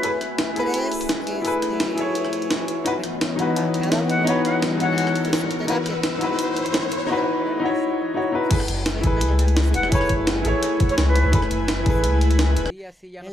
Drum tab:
CC |----------------|----------------|----------------|----------------|
HH |x-x-x-x-x-xxx-x-|x-x-x-x-x-xxx-x-|x-x-x-x-x-xxx-x-|x-x-x-x-x-xxx-x-|
SD |--r-o-------o---|--r-o----r--o---|--r-o-------o---|--r-o----r--o---|
BD |----------------|----------------|----------------|----------------|

CC |----------------|----------------|x---------------|----------------|
HH |x-x-x-x-x-xxx-x-|----------------|x-x-x-x-x-xxx-x-|x-x-x-x-x-xxx-x-|
SD |--r-o-------o---|----------------|-r--o-------o--r|-r--o---r---o---|
BD |----------------|----------------|o-----o---------|o-o-------o-----|

CC |----------------|
HH |x-x-x-x-x-xxx-x-|
SD |-r--o-------o--r|
BD |o-----o---------|